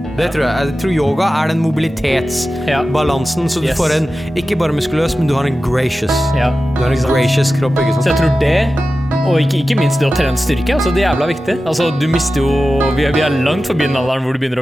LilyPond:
<<
  \new Staff \with { instrumentName = "Five-string banjo" } { \time 6/8 \key e \major \tempo 4. = 60 r2. | r2. | r2. | e'4 fis'8 e'4 e'8 |
e'4 fis'8 e'4 e'8 | fis'4 gis'8 fis'4 fis'8 | fis'4 gis'8 fis'4 fis'8 | }
  \new Staff \with { instrumentName = "Steel-string acoustic guitar" } { \clef bass \time 6/8 \key e \major << { e'8 b8 e'2 | <e gis b fis'>8 gis8 fis'4. gis8 | r8 gis8 fis'4. gis8 | r8 b8 e'4. b8 |
r8 b2~ b8 | r8 b8 a'4. b8 | r8 b8 a'4. b8 | } \\ { a,4. a,8 r8 fis,8 | e,4. b,8 e4 | e,4. b,8 e4 | cis4. gis,8 e4 |
cis4. e8 r8 cis8 | b,4. fis,8 fis4 | b,4. fis,8 fis4 | } >> }
  \new Staff \with { instrumentName = "Fingered electric bass" } { \clef bass \time 6/8 \key e \major a,,4. a,4. | e,,4. e,4. | e,,4. e,4. | cis,4. cis4. |
cis,4. cis4. | b,,4. b,4. | b,,4. b,4. | }
>>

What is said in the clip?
Det Ja. tror jeg. jeg tror yoga er den mobilitetsbalansen, så du Yes. får en ikke bare muskuløs, men du har en gracious. ja Du har en gracious kropp, ikke sant? Så jeg tror det, og ikke, ikke minst det å trene styrke, altså det er jævla viktig. Altså du mister jo Vi er, vi er langt forbi den alderen hvor du begynner